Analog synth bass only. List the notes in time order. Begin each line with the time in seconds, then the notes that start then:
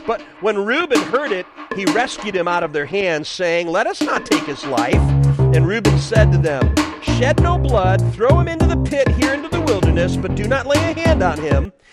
4.93 C#2
5.39 C2
5.85 C#2
6.16 C#2
7.07 A#1
7.38 C2
7.84 A#1
8.30 C2
8.60 C2
9.52 G1
9.83 F1
10.28 F1
10.74 G1
11.05 F1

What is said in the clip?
But when Reuben heard it, he rescued him out of their hands, saying, Let us not take his life. And Reuben said to them, Shed no blood, throw him into the pit here into the wilderness, but do not lay a hand on him,